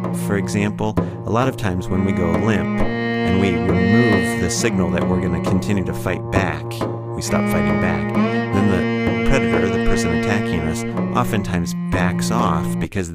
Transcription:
Already playing: duduk A#2
0.04 cello F3, frame drum
0.37 cello F#3
0.48 cello F3
0.59 cello D#3
0.68 cello F3
0.96 duduk A#2, frame drum
1.43 frame drum
1.88 cello G#3
2.34 frame drum
2.80 cello A#3, frame drum
3.69 cello A#3, frame drum
4.12 frame drum
4.60 cello F#3
5.01 frame drum
5.46 frame drum
6.36 frame drum
6.81 frame drum
7.26 cello G#3
7.69 frame drum
8.15 cello A#3, frame drum
8.53 cello C4
8.61 cello A#3
9.07 frame drum
9.53 frame drum
10.95 cello F#3, frame drum
11.44 cello F3
11.90 duduk A#2, frame drum
12.39 frame drum

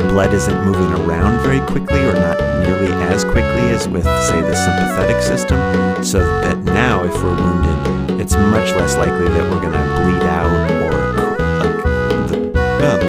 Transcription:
0.00 nylon-string guitar F#3 A3 C#4 F#4, accordion F#4, clarinet B4, davul high
0.23 fingered electric bass C#2, davul high
0.50 nylon-string guitar F#3 A3 C#4 F#4, accordion F#4, clarinet A4, davul high
0.72 fingered electric bass F#2, accordion C#4, clarinet F#4, davul high
0.85 davul high
0.96 nylon-string guitar F#3 A3 C#4 F#4, accordion E4, clarinet G#4, davul high
1.09 davul high
1.19 fingered electric bass C#2, accordion F#4, clarinet A4, davul low
1.33 davul high
1.44 nylon-string guitar F#3 A3 C#4 F#4, davul high
1.68 nylon-string guitar F#3 A3 C#4 F#4, davul high
1.89 fingered electric bass F#2, accordion A4, clarinet C#5, davul low
2.14 nylon-string guitar F#3 A3 C#4 F#4, accordion A4, clarinet D5, davul high
2.39 fingered electric bass C#2, davul high
2.64 nylon-string guitar F#3 A3 C#4 F#4, accordion A4, clarinet C#5, davul high
2.86 fingered electric bass F#2, accordion F#4, clarinet A4, davul high
2.98 davul high
3.11 nylon-string guitar F#3 A3, accordion G#4, clarinet B4, davul high
3.15 nylon-string guitar C#4 F#4
3.23 davul high
3.34 fingered electric bass C#2, accordion A4, clarinet C#5, davul low
3.46 davul high
3.60 nylon-string guitar F#3 A3 C#4 F#4
3.81 nylon-string guitar F#3 A3 C#4 F#4, davul high
4.03 fingered electric bass B1, accordion B4, clarinet E5, davul low
4.29 nylon-string guitar F#3 B3 D4 F#4, davul high
4.42 accordion B4, clarinet D5
4.52 fingered electric bass F#2, accordion D5, clarinet F#5, davul high
4.78 nylon-string guitar F#3 B3 D4 F#4, davul high
4.89 accordion C#5, clarinet E5
5.01 fingered electric bass B1, accordion B4, clarinet D5, davul high
5.13 davul high
5.25 nylon-string guitar F#3 B3 D4 F#4, davul high
5.37 accordion A4, clarinet C#5, davul high
5.50 fingered electric bass F#2, accordion F#4, clarinet B4, davul low
5.63 davul high
5.72 nylon-string guitar F#3 B3 D4 F#4, davul high
5.96 nylon-string guitar F#3 B3 D4 F#4, davul high
6.17 fingered electric bass F#1, accordion F#4, clarinet A4, davul low
6.31 davul high
6.43 nylon-string guitar F#3 A3 C#4 F#4, davul high
6.55 davul high
6.66 fingered electric bass C#2, accordion F#4, clarinet A4, davul high
6.80 davul high
6.91 nylon-string guitar F#3 A3 C#4 F#4, davul high
7.04 accordion E4, clarinet G#4, davul high
7.15 fingered electric bass F#1, accordion C#4, clarinet F#4, davul high
7.27 davul high
7.38 nylon-string guitar F#3 A3 C#4 F#4, davul high
7.61 fingered electric bass C#2, davul low
7.74 davul high
7.85 nylon-string guitar F#3 A3 C#4 F#4, davul high
8.08 nylon-string guitar F#3 A3 C#4 F#4, davul high
8.20 davul high
8.31 fingered electric bass F#2, accordion F#4, clarinet A4, davul low
8.55 nylon-string guitar F#3 A3 C#4 F#4, accordion A4, clarinet C#5, davul high
8.67 davul high
8.79 fingered electric bass C#2, accordion F#4, clarinet B4, davul high
8.90 davul high
9.03 nylon-string guitar F#3 A3 C#4 F#4, accordion F#4, clarinet A4, davul high
9.26 fingered electric bass F#2, accordion C#4, clarinet G#4, davul high, davul low
9.51 nylon-string guitar F#3 A3 C#4 F#4, accordion D4, clarinet F#4, davul high
9.67 accordion G#4, clarinet B4
9.72 fingered electric bass C#2, accordion F#4, clarinet A4, davul low
9.98 nylon-string guitar F#3 A3 C#4 F#4
10.10 davul high
10.20 nylon-string guitar F#3 A3 C#4 F#4, davul high
10.33 davul high
10.41 fingered electric bass E2, accordion E4, clarinet A4, davul low
10.65 nylon-string guitar G#3 B3 E4, accordion A4, clarinet C#5, davul high
10.70 nylon-string guitar G#4
10.81 davul high
10.88 fingered electric bass B1, accordion G#4, clarinet B4, davul high
11.04 davul high
11.13 nylon-string guitar G#3 B3 E4 G#4, accordion F#4, clarinet A4
11.18 davul high
11.35 fingered electric bass E2, accordion G#4, clarinet B4
11.39 davul high, davul low
11.61 nylon-string guitar G#3 B3 E4 G#4, accordion F#4, clarinet A4, davul high
11.83 fingered electric bass B1, accordion G#4, clarinet B4, davul low
12.08 nylon-string guitar G#3 B3 E4 G#4, davul high
12.22 davul high
12.31 nylon-string guitar G#3 B3 E4 G#4, davul high
12.44 davul high
12.54 fingered electric bass B1, accordion F#4, clarinet B4, davul low
12.79 nylon-string guitar F#3 B3 D4 F#4, accordion B4, clarinet D5, davul high
12.90 davul high
13.01 fingered electric bass F#2, accordion F#4, clarinet C#5, davul high

